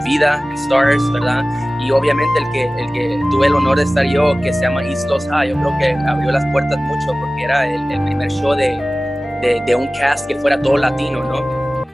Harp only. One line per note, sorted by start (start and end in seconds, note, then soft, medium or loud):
0.00 0.86 D2 soft
0.00 1.21 A#3 soft
0.00 0.42 D4 soft
0.00 2.00 A#4 medium
0.04 1.61 F4 medium
0.43 2.79 D4 soft
0.83 4.73 A#1 medium
1.22 3.60 A#3 soft
1.62 2.39 F4 soft
2.02 4.36 A#4 medium
2.40 3.99 F4 soft
2.80 5.12 D4 medium
3.20 5.57 F2 soft
3.61 5.57 A#3 soft
4.00 4.74 F4 medium
4.38 5.57 A#4 soft
4.75 6.31 F4 medium
5.13 7.50 D4 soft
5.53 7.96 D2 medium
5.94 7.96 A3 medium
6.32 7.10 F4 soft
6.72 7.96 A4 medium
7.11 10.71 F4 soft
7.52 10.16 D4 soft
7.92 10.71 G1 medium
8.35 10.60 G3 soft
8.78 9.68 G4 soft
9.22 10.63 A#4 soft
9.69 10.63 G4 soft
10.18 10.71 D4 soft
10.61 11.84 C2 soft
10.61 11.84 G3 soft
10.61 11.84 D#4 soft
10.61 11.84 G4 soft
10.65 11.84 A#4 soft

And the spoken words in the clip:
Vida en Stars, ¿verdad? Y obviamente el que, el que tuve el honor de estar yo, que se llama East Los High, yo creo que abrió las puertas mucho porque era el, el primer show de, de, de, un cast que fuera todo latino, ¿no?